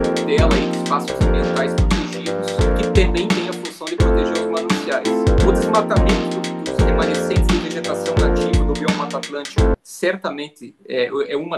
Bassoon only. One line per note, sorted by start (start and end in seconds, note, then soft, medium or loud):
0.00 0.28 F2 loud
0.39 0.50 D#2 medium
1.09 1.19 C2 medium
1.21 1.79 F2 loud
2.13 2.18 G2 soft
2.26 2.55 G2 medium
2.59 2.89 F2 loud
4.00 4.58 F2 loud
5.27 5.38 G2 medium
5.38 5.86 F2 loud
5.97 6.08 D#2 medium
6.67 6.77 C2 medium
6.79 7.37 F2 loud
7.71 7.76 G2 soft
7.84 8.13 G2 medium
8.17 8.47 F2 loud
9.58 9.74 F2 loud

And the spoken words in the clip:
tutela aí de espaços ambientais protegidos, que também tem a função de proteger os mananciais. O desmatamento do, dos remanescentes de vegetação nativa do biomata atlântica certamente é, é uma